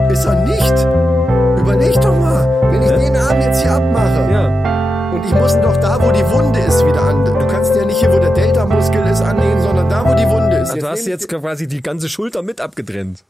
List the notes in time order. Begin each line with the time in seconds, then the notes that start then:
Already playing: C2 C3 C4 G4 E5
0.27 C2
0.60 C2 C4 G4 C5
0.94 E2
1.28 B1 C4 G4 A4 B4
1.61 B1
1.95 C2 C3 C4 G4 C5 E5
2.31 C5
2.62 C2 C4 G4 A4
2.96 C2
3.29 C2 C4 G4 E5
3.64 E2
3.96 B1 C4 G4 E5
4.31 G1
4.64 F1 A3 G4 F5
5.32 F1 A3 G4 C5 D5
5.66 F1
5.99 F1 A3 G4 C5 E5
6.34 A1
6.67 E1 A3 G4 B4
7.01 G1
7.34 F1 A3 G4 C5 D5
7.70 C5
8.02 F1 A3 G4 C5
8.36 F1
8.70 F1 A3 G4 E5
9.04 A1
9.37 E1 A3 G4 C5
9.72 F1
10.04 E1 E3 C4 G4 E5
10.39 E5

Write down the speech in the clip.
ist er nicht. Überleg doch mal, wenn ich Hä? den Arm jetzt hier abmache. Ja. Und ich muss ihn doch da, wo die Wunde ist, wieder an. Du kannst ihn ja nicht hier, wo der Delta-Muskel ist, annähen, sondern da, wo die Wunde ist. Also du hast jetzt quasi die ganze Schulter mit abgetrennt.